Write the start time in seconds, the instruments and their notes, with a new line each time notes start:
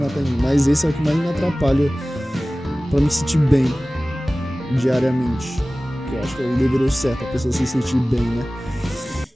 0.06 picked electric bass G2, distorted electric guitar A#2 F3, snare
0.10 distorted electric guitar A#3
0.21 picked electric bass F2, distorted electric guitar A#3, snare
0.27 distorted electric guitar F3
0.39 picked electric bass D#2, distorted electric guitar D#3 A#3 D#4, analog synth lead A#4, kick, open hi-hat
0.86 picked electric bass C2, distorted electric guitar A#3 D#4, snare
1.04 distorted electric guitar D#3 A#3 D#4, analog synth lead C5, snare, open hi-hat
1.35 picked electric bass G2, distorted electric guitar D#3 A#3 D#4
1.52 analog synth lead A#4, muted distorted electric guitar stroke
1.68 picked electric bass F2, distorted electric guitar F2 C3 F3, analog synth lead D5, kick, open hi-hat
1.85 distorted electric guitar C3 F3
2.01 analog synth lead C5
2.16 picked electric bass A2, muted distorted electric guitar stroke
2.33 distorted electric guitar F2 C3 F3, analog synth lead A4, snare, open hi-hat
2.65 picked electric bass D2, distorted electric guitar F2 C3 F3
2.82 distorted electric guitar C3 F3
2.98 picked electric bass D#2, distorted electric guitar D#3 A#3 D#4, analog synth lead A#4, kick, open hi-hat
3.43 analog synth lead A4
3.47 picked electric bass C2, distorted electric guitar A#3 D#4
3.64 distorted electric guitar D#3 A#3 D#4, analog synth lead C5, snare, open hi-hat
3.95 picked electric bass D#2, distorted electric guitar D#3 A#3
3.99 distorted electric guitar D#4
4.13 muted distorted electric guitar stroke
4.28 picked electric bass F2, distorted electric guitar F2 C3 F3, analog synth lead D5, kick, open hi-hat
4.45 distorted electric guitar C3 F3
4.60 analog synth lead A#4
4.77 picked electric bass A2, muted distorted electric guitar stroke
4.92 distorted electric guitar F2 C3 F3, analog synth lead A4, snare, open hi-hat
5.25 picked electric bass D2, distorted electric guitar F2 C3 F3
5.41 distorted electric guitar C3 F3
5.57 picked electric bass C2, distorted electric guitar C3 G3 C4, analog synth lead A#4, kick, open hi-hat
6.05 picked electric bass A#1, distorted electric guitar G3 C4
6.22 distorted electric guitar C3 G3 C4, analog synth lead C5, snare, open hi-hat
6.55 picked electric bass D#2, distorted electric guitar C3 G3 C4
6.72 muted distorted electric guitar stroke
6.87 picked electric bass A#1, distorted electric guitar C3 G3 C4, analog synth lead D5, kick, open hi-hat
7.04 distorted electric guitar G3 C4
7.20 analog synth lead C5
7.36 picked electric bass D#2, muted distorted electric guitar stroke
7.52 distorted electric guitar C3 G3 C4, analog synth lead A4, snare, open hi-hat
7.84 picked electric bass F2, distorted electric guitar C3 G3 C4
8.01 distorted electric guitar G3 C4
8.17 picked electric bass A#1, distorted electric guitar A#2 F3 A#3, analog synth lead A#4, kick, open hi-hat
8.65 picked electric bass G1, distorted electric guitar F3 A#3
8.81 distorted electric guitar A#2 F3 A#3, analog synth lead C5, snare, open hi-hat
9.14 picked electric bass D2, distorted electric guitar A#2 F3 A#3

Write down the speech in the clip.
matar em mim. Mas esse é o que mais me atrapalha para me sentir bem diariamente. Que eu acho que deveria ser certo, a pessoa se sentir bem, né?